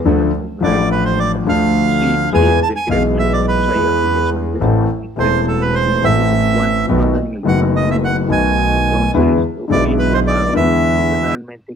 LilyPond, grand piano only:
\new Staff \with { instrumentName = "Grand piano" } { \clef bass \time 4/4 \key e \phrygian \tempo 4 = 106 <d, d f a d' a'>8 r8 <a,, a, f a d' a'>4. <d, d f a d' a'>4. | <e, e gis b gis'>8 r8 <b,, b, e gis b gis'>4. <e, e gis b gis'>4. | <a,, a, e a c' a'>8 r8 <e,, e, e a c' a'>4. <a,, a, e a c' a'>4. | <b,, b, dis a b fis'>8 r8 <fis,, fis, dis a b fis'>4. <b,, b, dis a b fis'>4. |
<e, d e gis b e'>8 r8 <b,, b, d gis b e'>4. <e, d e gis b e'>4. | }